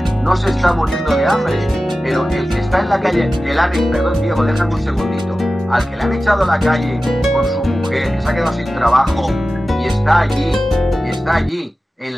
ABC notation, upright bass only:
X:1
M:4/4
L:1/8
Q:1/4=146
K:G#dor
V:1 name="Upright bass" clef=bass
G,,,4 D,, D,,2 G,,, | D,,4 G,,, D,,2 ^B,,, | C,,4 G,,, G,,,2 C,, | F,,4 C,, C,,2 F,, |
B,,,4 F,, F,,2 B,,, | A,,,4 D,, A,,,2 D,, | G,,,4 =F,,, =C,,2 F,,, |]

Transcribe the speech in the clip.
no se está muriendo de hambre, pero el que está en la calle, que le han perdón, Diego, déjame un segundito, al que le han echado a la calle con su mujer, que se ha quedado sin trabajo y está allí, y está allí, en